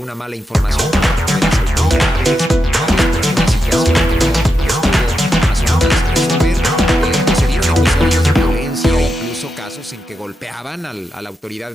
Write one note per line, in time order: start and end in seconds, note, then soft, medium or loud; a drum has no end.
0.55 0.60 E2 medium
0.55 kick loud
0.55 closed hi-hat medium
0.55 tambourine medium
0.55 shaker medium
0.69 0.81 D2 medium
0.69 snare soft
0.79 0.91 E3 medium
0.79 cross-stick medium
0.79 open hi-hat loud
0.79 tambourine medium
0.79 shaker medium
0.93 1.02 E1 loud
0.93 0.99 D2 loud
0.93 snare medium
0.93 closed hi-hat medium
0.93 low conga medium
0.93 shaker soft
1.03 1.11 E3 medium
1.03 kick loud
1.03 snare loud
1.03 clap loud
1.03 closed hi-hat medium
1.03 tambourine medium
1.03 shaker soft
1.17 1.26 E1 medium
1.17 1.26 E2 medium
1.17 shaker soft
1.28 1.36 D3 medium
1.28 open hi-hat medium
1.28 tambourine medium
1.28 low conga medium
1.28 shaker medium
1.42 1.50 E1 medium
1.42 1.48 E3 loud
1.42 snare medium
1.42 closed hi-hat medium
1.42 shaker soft
1.52 1.60 A2 medium
1.52 kick loud
1.52 clap medium
1.52 closed hi-hat medium
1.52 tambourine medium
1.52 shaker medium
1.66 1.78 D2 medium
1.66 shaker soft
1.77 1.88 E2 loud
1.77 1.88 E3 medium
1.77 open hi-hat loud
1.77 tambourine medium
1.77 shaker medium
1.91 1.99 B1 medium
1.91 1.97 D2 loud
1.91 1.99 B3 medium
1.91 1.99 E4 medium
1.91 1.99 B4 medium
1.91 closed hi-hat medium
1.91 shaker soft
2.01 2.09 E3 medium
2.01 kick loud
2.01 snare loud
2.01 clap loud
2.01 closed hi-hat medium
2.01 tambourine medium
2.01 shaker soft
2.15 2.24 E2 medium
2.15 snare medium
2.25 2.33 D3 medium
2.25 2.33 B3 medium
2.25 2.33 E4 medium
2.25 2.33 B4 loud
2.25 open hi-hat medium
2.25 tambourine medium
2.25 shaker medium
2.39 2.45 E3 loud
2.39 closed hi-hat medium
2.39 shaker soft
2.50 2.55 E2 medium
2.50 2.57 B3 medium
2.50 2.57 E4 medium
2.50 2.57 B4 medium
2.50 kick loud
2.50 closed hi-hat medium
2.50 tambourine medium
2.50 shaker medium
2.64 2.76 D2 medium
2.74 2.86 E3 medium
2.74 cross-stick medium
2.74 clap medium
2.74 open hi-hat loud
2.74 tambourine medium
2.74 shaker loud
2.88 2.97 E1 loud
2.88 2.94 D2 loud
2.88 snare medium
2.88 closed hi-hat medium
2.88 low conga medium
2.88 shaker soft
2.99 3.07 E3 medium
2.99 3.10 B3 medium
2.99 3.10 E4 medium
2.99 3.10 B4 loud
2.99 kick loud
2.99 snare loud
2.99 clap loud
2.99 closed hi-hat medium
2.99 tambourine medium
2.99 shaker medium
3.13 3.21 E1 medium
3.13 3.22 E2 medium
3.13 shaker soft
3.23 3.31 D3 medium
3.23 open hi-hat loud
3.23 tambourine medium
3.23 low conga medium
3.23 shaker medium
3.37 3.46 E1 medium
3.37 3.43 E3 loud
3.37 snare medium
3.37 closed hi-hat medium
3.37 low conga medium
3.37 shaker soft
3.48 3.55 A2 medium
3.48 kick loud
3.48 closed hi-hat medium
3.48 open hi-hat medium
3.48 shaker medium
3.61 3.74 D2 medium
3.61 shaker soft
3.71 3.84 E3 medium
3.71 4.18 B3 medium
3.71 4.18 E4 medium
3.71 4.18 B4 loud
3.71 open hi-hat loud
3.71 tambourine medium
3.71 shaker medium
3.85 3.92 D2 loud
3.85 4.05 E2 medium
3.85 closed hi-hat medium
3.85 shaker soft
3.96 4.04 E3 medium
3.96 kick loud
3.96 snare loud
3.96 clap loud
3.96 closed hi-hat medium
3.96 tambourine medium
3.96 shaker medium
4.10 4.66 A1 loud
4.10 4.19 E2 medium
4.21 4.28 D3 medium
4.21 4.28 B3 medium
4.21 4.28 E4 medium
4.21 4.28 B4 medium
4.21 snare loud
4.21 open hi-hat medium
4.21 tambourine medium
4.21 shaker loud
4.34 4.41 E3 loud
4.34 snare loud
4.34 closed hi-hat medium
4.34 tambourine medium
4.34 shaker soft
4.45 4.50 E2 medium
4.45 8.32 E3 medium
4.45 8.32 B3 medium
4.45 8.32 B4 medium
4.45 kick loud
4.45 closed hi-hat medium
4.45 tambourine medium
4.45 shaker medium
4.59 4.71 D2 medium
4.59 snare soft
4.69 4.81 E3 medium
4.69 cross-stick medium
4.69 open hi-hat loud
4.69 tambourine medium
4.69 shaker loud
4.83 4.92 E1 loud
4.83 4.89 D2 loud
4.83 snare medium
4.83 closed hi-hat medium
4.83 low conga medium
4.83 shaker soft
4.94 5.02 E3 medium
4.94 kick loud
4.94 snare loud
4.94 clap loud
4.94 closed hi-hat medium
4.94 tambourine medium
4.94 shaker medium
5.08 5.16 E1 medium
5.08 5.17 E2 medium
5.08 shaker soft
5.18 5.26 D3 medium
5.18 open hi-hat loud
5.18 tambourine medium
5.18 low conga medium
5.18 shaker medium
5.32 5.41 E1 medium
5.32 5.38 E3 loud
5.32 snare medium
5.32 closed hi-hat medium
5.32 shaker soft
5.43 5.50 A2 medium
5.43 kick loud
5.43 clap medium
5.43 closed hi-hat medium
5.43 tambourine medium
5.43 shaker medium
5.56 5.69 D2 medium
5.56 shaker soft
5.67 5.78 E2 loud
5.67 5.79 E3 medium
5.67 open hi-hat loud
5.67 tambourine medium
5.67 shaker loud
5.81 5.89 B1 medium
5.81 5.87 D2 loud
5.81 5.90 B3 medium
5.81 5.90 E4 medium
5.81 5.90 B4 medium
5.81 closed hi-hat medium
5.81 shaker soft
5.91 5.99 E3 medium
5.91 kick loud
5.91 snare loud
5.91 clap loud
5.91 closed hi-hat soft
5.91 tambourine medium
5.91 shaker medium
6.05 6.14 E2 medium
6.16 6.24 D3 medium
6.16 6.23 B3 medium
6.16 6.23 E4 medium
6.16 6.23 B4 loud
6.16 open hi-hat loud
6.16 tambourine medium
6.16 shaker medium
6.30 6.36 E3 loud
6.30 closed hi-hat medium
6.30 shaker soft
6.40 6.45 E2 medium
6.40 6.47 B3 medium
6.40 6.47 E4 medium
6.40 6.47 B4 medium
6.40 kick loud
6.40 closed hi-hat medium
6.40 tambourine medium
6.40 shaker medium
6.54 6.66 D2 medium
6.54 shaker soft
6.65 6.76 E3 medium
6.65 cross-stick medium
6.65 clap medium
6.65 open hi-hat loud
6.65 tambourine medium
6.65 shaker loud
6.78 6.87 E1 loud
6.78 6.84 D2 loud
6.78 snare medium
6.78 closed hi-hat medium
6.78 low conga loud
6.78 shaker soft
6.89 6.97 E3 medium
6.89 7.00 B3 loud
6.89 7.00 E4 medium
6.89 7.00 B4 loud
6.89 kick loud
6.89 snare loud
6.89 clap loud
6.89 closed hi-hat soft
6.89 tambourine medium
6.89 shaker medium
7.03 7.11 E1 medium
7.03 7.12 E2 medium
7.03 cross-stick medium
7.03 shaker soft
7.13 7.21 D3 medium
7.13 snare loud
7.13 open hi-hat medium
7.13 tambourine medium
7.13 low conga medium
7.13 shaker medium
7.27 7.36 E1 medium
7.27 7.33 E3 loud
7.27 snare medium
7.27 closed hi-hat medium
7.27 low conga medium
7.27 shaker soft
7.38 7.45 A2 medium
7.38 kick loud
7.38 closed hi-hat medium
7.38 open hi-hat medium
7.38 shaker medium
7.51 7.61 D2 medium
7.51 shaker soft
7.62 7.78 E2 loud
7.62 open hi-hat loud
7.62 tambourine medium
7.62 shaker medium
7.76 8.32 E2 medium
7.76 7.85 E3 medium
7.76 7.82 B3 medium
7.76 7.81 E4 medium
7.76 7.81 B4 loud
7.76 closed hi-hat medium
7.76 shaker soft
7.87 7.94 E2 medium
7.87 kick loud
7.87 snare loud
7.87 clap loud
7.87 closed hi-hat soft
7.87 tambourine medium
7.87 shaker medium
8.00 8.06 E3 loud
8.00 8.09 B3 medium
8.00 8.09 E4 medium
8.00 8.09 B4 loud
8.00 snare soft
8.11 8.19 E3 medium
8.11 open hi-hat medium
8.11 tambourine medium
8.11 shaker loud
8.25 8.31 D3 loud
8.25 closed hi-hat medium
8.25 closed hi-hat soft
8.25 shaker soft
8.35 8.50 E1 medium
8.35 8.50 E2 loud
8.35 8.50 B3 medium
8.35 8.50 E4 medium
8.35 8.50 B4 loud
8.35 kick loud
8.35 snare medium
8.84 9.07 E1 loud
8.84 9.07 E2 medium
8.84 9.03 B3 medium
8.84 9.03 E4 medium
8.84 9.03 B4 loud
8.84 kick loud
8.84 crash medium